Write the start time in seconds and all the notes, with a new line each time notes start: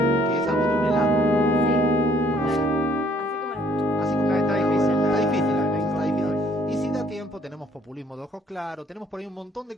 Already playing: C#2 A#3 E4 A#4
0.06 F#3
0.47 D#2 G#3 B3 D#4 B4
0.91 G#4
2.37 A#3 C#4 D#4 G4
3.56 G#1 G#3 C4 D#4 G#4